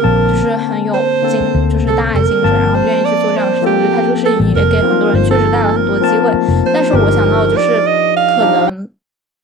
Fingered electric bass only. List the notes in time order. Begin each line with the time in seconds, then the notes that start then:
0.05 A#1
1.40 muted fingered electric bass stroke
1.54 D2
1.85 C2
2.14 F1
2.44 G1
4.40 A1
4.55 F1
5.14 G1
6.33 muted fingered electric bass stroke
6.48 F1
6.93 G1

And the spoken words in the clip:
就是很有精，就是大爱精神，然后愿意去做这样的事情。我觉得他这个事情也给很多人确实带来很多机会，但是我想到就是可能